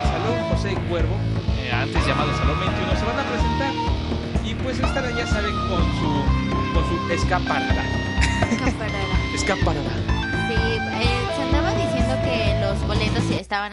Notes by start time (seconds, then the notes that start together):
0.03 C#2 A2 E3 A3 E4 G4, kick, floor tom
0.17 A1
0.28 E4, mid tom
0.40 floor tom
0.52 A1, kick
0.75 F#1 E3 A3, floor tom, mid tom
0.79 A2
0.99 A1, kick, floor tom
1.36 floor tom
1.45 F#1 A2 E3 A3, kick
1.73 A1
1.94 D#1 D#2 A#2 D#3 C5 D#5, kick, floor tom
2.08 C2
2.19 C5, mid tom
2.23 D#5
2.31 floor tom
2.43 D#2 C5 D#5, kick
2.67 D#1 D#2 A#2 D#3 D#4 C5, floor tom, mid tom
2.91 D#1 D#4 C5, kick, floor tom
3.17 D#4 C5
3.27 floor tom
3.38 D#2 A#2 D#3 A#4, kick
3.86 G1 D#2 A#2 D#3, kick, floor tom
4.00 D#1
4.11 mid tom
4.23 floor tom
4.35 D#1, kick, snare
4.58 C1 D#2 A#2 D#3, floor tom, mid tom
4.72 mid tom
4.82 D#1 F5, kick, floor tom
5.19 floor tom
5.29 D1 D#2 A#2 D#3, kick, snare, mid tom
5.49 D#5
5.55 C1
5.76 C1 C2 G2 C3 C5, kick, floor tom
5.91 A1
6.03 A#4, mid tom
6.15 floor tom
6.26 C2 C5, kick
6.48 C1 G2 C3, floor tom, mid tom
6.52 C2
6.74 C1, kick, floor tom
7.10 floor tom
7.21 C2 G2 C3, kick
7.47 G5
7.68 F1 C2 G2 C3 A#5, kick, floor tom
7.82 C1
7.94 mid tom
8.06 floor tom
8.17 C1 A#5, kick
8.41 A1 C2 G2 C3 C6, floor tom, mid tom
8.65 C1, kick, floor tom
8.89 C6
9.02 floor tom
9.12 A1 C2 G2 C3 C6, kick
9.37 C1
9.59 A1 A2 E3 A3, kick, floor tom
9.72 F#1
9.86 mid tom
9.97 floor tom
10.09 A1 A5, kick
10.23 G5
10.31 A1 A2 E3 A3, floor tom, mid tom
10.56 A1, kick, floor tom
10.93 A4, floor tom
11.04 A1 A2 E3 A3 G4, kick
11.29 E4
11.50 C#1 A2 E3 A3, kick, floor tom
11.63 A1
11.75 mid tom
11.87 floor tom
11.99 A1, kick, snare
12.21 F#1 A2 E3 A3, floor tom, mid tom
12.35 mid tom
12.47 A1, kick, floor tom
12.70 C#2
12.82 floor tom
12.92 B1 A2 E3 A3, kick, snare
13.06 snare
13.18 A1, snare
13.29 snare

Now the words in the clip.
Salón José Cuervo, eh, antes llamado Salón 21, se van a presentar. Y pues estarán, ya saben, con su, con su escaparada. Escaparada. escaparada. Sí, eh, se andaba diciendo que los boletos estaban